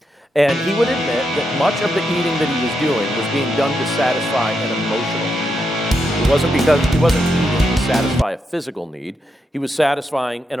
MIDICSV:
0, 0, Header, 1, 5, 480
1, 0, Start_track
1, 0, Tempo, 338600
1, 696, Time_signature, 4, 2, 24, 8
1, 11648, End_track
2, 0, Start_track
2, 0, Title_t, "Distorted electric guitar"
2, 0, Program_c, 0, 30
2, 1178, Note_on_c, 0, 59, 68
2, 1401, Note_on_c, 0, 52, 67
2, 1627, Note_off_c, 0, 59, 0
2, 1644, Note_on_c, 0, 59, 64
2, 1891, Note_on_c, 0, 56, 62
2, 2130, Note_off_c, 0, 52, 0
2, 2136, Note_on_c, 0, 52, 64
2, 2349, Note_off_c, 0, 56, 0
2, 2366, Note_on_c, 0, 56, 66
2, 2598, Note_off_c, 0, 52, 0
2, 2852, Note_off_c, 0, 59, 0
2, 3085, Note_on_c, 0, 59, 67
2, 3325, Note_on_c, 0, 52, 62
2, 3551, Note_off_c, 0, 59, 0
2, 3568, Note_on_c, 0, 59, 65
2, 3573, Note_off_c, 0, 56, 0
2, 3795, Note_on_c, 0, 56, 62
2, 4039, Note_off_c, 0, 52, 0
2, 4044, Note_on_c, 0, 52, 64
2, 4284, Note_off_c, 0, 56, 0
2, 4301, Note_on_c, 0, 56, 65
2, 4535, Note_off_c, 0, 59, 0
2, 4541, Note_off_c, 0, 56, 0
2, 5023, Note_on_c, 0, 61, 74
2, 5259, Note_off_c, 0, 52, 0
2, 5265, Note_on_c, 0, 52, 64
2, 5498, Note_off_c, 0, 61, 0
2, 5515, Note_on_c, 0, 61, 69
2, 5743, Note_on_c, 0, 57, 66
2, 5976, Note_off_c, 0, 52, 0
2, 5993, Note_on_c, 0, 52, 63
2, 6202, Note_off_c, 0, 57, 0
2, 6219, Note_on_c, 0, 57, 67
2, 6710, Note_off_c, 0, 61, 0
2, 6946, Note_on_c, 0, 61, 70
2, 7165, Note_off_c, 0, 52, 0
2, 7182, Note_on_c, 0, 52, 62
2, 7400, Note_off_c, 0, 61, 0
2, 7417, Note_on_c, 0, 61, 62
2, 7421, Note_off_c, 0, 57, 0
2, 7656, Note_on_c, 0, 57, 62
2, 7890, Note_off_c, 0, 52, 0
2, 7907, Note_on_c, 0, 52, 64
2, 8126, Note_off_c, 0, 57, 0
2, 8143, Note_on_c, 0, 57, 65
2, 8378, Note_off_c, 0, 52, 0
2, 8379, Note_off_c, 0, 61, 0
2, 8383, Note_off_c, 0, 57, 0
2, 11648, End_track
3, 0, Start_track
3, 0, Title_t, "Distorted electric guitar"
3, 0, Program_c, 1, 30
3, 699, Note_on_c, 1, 52, 70
3, 937, Note_on_c, 1, 64, 65
3, 1173, Note_on_c, 1, 56, 68
3, 1418, Note_on_c, 1, 59, 66
3, 1649, Note_off_c, 1, 64, 0
3, 1654, Note_on_c, 1, 64, 76
3, 1875, Note_off_c, 1, 59, 0
3, 1892, Note_on_c, 1, 59, 65
3, 2112, Note_off_c, 1, 56, 0
3, 2129, Note_on_c, 1, 56, 67
3, 2377, Note_off_c, 1, 64, 0
3, 2383, Note_on_c, 1, 64, 69
3, 2615, Note_off_c, 1, 52, 0
3, 2621, Note_on_c, 1, 52, 71
3, 2855, Note_off_c, 1, 64, 0
3, 2860, Note_on_c, 1, 64, 69
3, 3079, Note_off_c, 1, 56, 0
3, 3096, Note_off_c, 1, 59, 0
3, 3096, Note_on_c, 1, 56, 68
3, 3337, Note_on_c, 1, 59, 70
3, 3575, Note_off_c, 1, 64, 0
3, 3581, Note_on_c, 1, 64, 77
3, 3813, Note_off_c, 1, 59, 0
3, 3830, Note_on_c, 1, 59, 64
3, 4051, Note_off_c, 1, 56, 0
3, 4068, Note_on_c, 1, 56, 66
3, 4304, Note_off_c, 1, 64, 0
3, 4310, Note_on_c, 1, 64, 75
3, 4542, Note_on_c, 1, 45, 76
3, 4545, Note_off_c, 1, 56, 0
3, 4546, Note_off_c, 1, 59, 0
3, 4777, Note_off_c, 1, 64, 0
3, 4782, Note_on_c, 1, 64, 69
3, 5013, Note_on_c, 1, 57, 68
3, 5275, Note_on_c, 1, 61, 69
3, 5509, Note_off_c, 1, 64, 0
3, 5514, Note_on_c, 1, 64, 82
3, 5733, Note_off_c, 1, 61, 0
3, 5743, Note_off_c, 1, 45, 0
3, 5750, Note_on_c, 1, 61, 66
3, 5968, Note_off_c, 1, 57, 0
3, 5985, Note_on_c, 1, 57, 69
3, 6216, Note_off_c, 1, 64, 0
3, 6233, Note_on_c, 1, 64, 72
3, 6463, Note_on_c, 1, 45, 69
3, 6687, Note_off_c, 1, 64, 0
3, 6704, Note_on_c, 1, 64, 66
3, 6925, Note_off_c, 1, 57, 0
3, 6942, Note_on_c, 1, 57, 65
3, 6947, Note_off_c, 1, 61, 0
3, 7186, Note_on_c, 1, 61, 63
3, 7410, Note_off_c, 1, 64, 0
3, 7427, Note_on_c, 1, 64, 81
3, 7582, Note_off_c, 1, 52, 0
3, 7647, Note_off_c, 1, 61, 0
3, 7663, Note_off_c, 1, 45, 0
3, 7664, Note_on_c, 1, 61, 64
3, 7890, Note_off_c, 1, 57, 0
3, 7907, Note_on_c, 1, 57, 69
3, 8126, Note_off_c, 1, 64, 0
3, 8143, Note_on_c, 1, 64, 71
3, 8380, Note_on_c, 1, 40, 94
3, 8383, Note_off_c, 1, 61, 0
3, 8383, Note_off_c, 1, 64, 0
3, 8385, Note_off_c, 1, 57, 0
3, 8392, Note_on_c, 1, 47, 105
3, 8402, Note_on_c, 1, 52, 108
3, 8614, Note_off_c, 1, 40, 0
3, 8620, Note_off_c, 1, 47, 0
3, 8621, Note_on_c, 1, 44, 89
3, 8625, Note_off_c, 1, 52, 0
3, 8636, Note_on_c, 1, 51, 89
3, 8646, Note_on_c, 1, 56, 99
3, 8854, Note_off_c, 1, 44, 0
3, 8862, Note_off_c, 1, 51, 0
3, 8866, Note_off_c, 1, 56, 0
3, 8867, Note_on_c, 1, 41, 92
3, 8875, Note_on_c, 1, 48, 95
3, 8884, Note_on_c, 1, 53, 103
3, 9571, Note_off_c, 1, 41, 0
3, 9576, Note_on_c, 1, 40, 98
3, 9580, Note_off_c, 1, 48, 0
3, 9584, Note_off_c, 1, 53, 0
3, 9587, Note_on_c, 1, 47, 89
3, 9593, Note_on_c, 1, 52, 101
3, 9810, Note_off_c, 1, 40, 0
3, 9816, Note_off_c, 1, 47, 0
3, 9819, Note_off_c, 1, 52, 0
3, 9826, Note_on_c, 1, 40, 64
3, 9830, Note_on_c, 1, 47, 69
3, 10014, Note_off_c, 1, 40, 0
3, 10016, Note_off_c, 1, 47, 0
3, 10057, Note_on_c, 1, 41, 89
3, 10068, Note_on_c, 1, 48, 94
3, 10080, Note_on_c, 1, 53, 114
3, 10530, Note_off_c, 1, 41, 0
3, 10535, Note_off_c, 1, 48, 0
3, 10541, Note_off_c, 1, 53, 0
3, 10541, Note_on_c, 1, 44, 84
3, 10551, Note_on_c, 1, 51, 88
3, 10562, Note_on_c, 1, 56, 97
3, 10759, Note_off_c, 1, 51, 0
3, 10765, Note_on_c, 1, 47, 98
3, 10771, Note_off_c, 1, 44, 0
3, 10774, Note_off_c, 1, 56, 0
3, 10779, Note_on_c, 1, 54, 105
3, 10786, Note_on_c, 1, 59, 105
3, 11003, Note_off_c, 1, 47, 0
3, 11010, Note_off_c, 1, 54, 0
3, 11011, Note_on_c, 1, 48, 89
3, 11014, Note_off_c, 1, 59, 0
3, 11025, Note_on_c, 1, 55, 94
3, 11032, Note_on_c, 1, 60, 106
3, 11481, Note_off_c, 1, 48, 0
3, 11481, Note_on_c, 1, 40, 64
3, 11486, Note_on_c, 1, 47, 71
3, 11492, Note_off_c, 1, 55, 0
3, 11495, Note_off_c, 1, 60, 0
3, 11648, Note_off_c, 1, 40, 0
3, 11648, Note_off_c, 1, 47, 0
3, 11648, End_track
4, 0, Start_track
4, 0, Title_t, "Picked electric bass"
4, 0, Program_c, 2, 34
4, 8388, Note_on_c, 2, 28, 97
4, 8609, Note_off_c, 2, 28, 0
4, 8628, Note_on_c, 2, 32, 90
4, 8848, Note_off_c, 2, 32, 0
4, 8869, Note_on_c, 2, 29, 96
4, 9534, Note_off_c, 2, 29, 0
4, 9577, Note_on_c, 2, 28, 96
4, 9801, Note_off_c, 2, 28, 0
4, 9818, Note_on_c, 2, 28, 81
4, 10042, Note_off_c, 2, 28, 0
4, 10057, Note_on_c, 2, 29, 98
4, 10503, Note_off_c, 2, 29, 0
4, 10536, Note_on_c, 2, 32, 91
4, 10759, Note_off_c, 2, 32, 0
4, 10776, Note_on_c, 2, 35, 91
4, 10999, Note_off_c, 2, 35, 0
4, 11016, Note_on_c, 2, 36, 97
4, 11461, Note_off_c, 2, 36, 0
4, 11510, Note_on_c, 2, 28, 87
4, 11648, Note_off_c, 2, 28, 0
4, 11648, End_track
5, 0, Start_track
5, 0, Title_t, "Drums"
5, 8380, Note_on_c, 9, 49, 111
5, 8380, Note_on_c, 9, 57, 57
5, 8385, Note_on_c, 9, 36, 107
5, 8522, Note_off_c, 9, 49, 0
5, 8522, Note_off_c, 9, 57, 0
5, 8526, Note_off_c, 9, 36, 0
5, 8854, Note_on_c, 9, 57, 62
5, 8861, Note_on_c, 9, 36, 91
5, 8996, Note_off_c, 9, 57, 0
5, 9002, Note_off_c, 9, 36, 0
5, 9337, Note_on_c, 9, 57, 63
5, 9344, Note_on_c, 9, 38, 106
5, 9479, Note_off_c, 9, 57, 0
5, 9486, Note_off_c, 9, 38, 0
5, 9697, Note_on_c, 9, 36, 90
5, 9813, Note_on_c, 9, 57, 70
5, 9818, Note_off_c, 9, 36, 0
5, 9818, Note_on_c, 9, 36, 89
5, 9954, Note_off_c, 9, 57, 0
5, 9960, Note_off_c, 9, 36, 0
5, 10053, Note_on_c, 9, 57, 99
5, 10057, Note_on_c, 9, 36, 109
5, 10195, Note_off_c, 9, 57, 0
5, 10199, Note_off_c, 9, 36, 0
5, 10289, Note_on_c, 9, 57, 64
5, 10431, Note_off_c, 9, 57, 0
5, 10767, Note_on_c, 9, 57, 62
5, 10773, Note_on_c, 9, 36, 87
5, 10908, Note_off_c, 9, 57, 0
5, 10915, Note_off_c, 9, 36, 0
5, 11014, Note_on_c, 9, 36, 110
5, 11156, Note_off_c, 9, 36, 0
5, 11251, Note_on_c, 9, 57, 58
5, 11258, Note_on_c, 9, 38, 108
5, 11393, Note_off_c, 9, 57, 0
5, 11400, Note_off_c, 9, 38, 0
5, 11648, End_track
0, 0, End_of_file